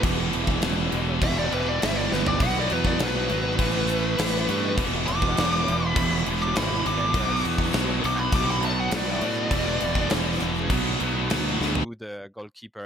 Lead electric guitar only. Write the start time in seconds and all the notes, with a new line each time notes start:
1.24 E5
1.38 D5
1.54 B4
1.69 D5
1.82 E5
1.96 D5
2.13 B4
2.27 D5
2.43 F#5
2.60 D5
2.73 B4
2.87 D5
3.03 B4
5.07 D6
5.89 B5
6.42 D6
6.57 B5
6.87 D6
8.06 D6
8.20 B5
8.34 D6
8.51 B5
8.65 A5
8.80 F#5
8.97 D5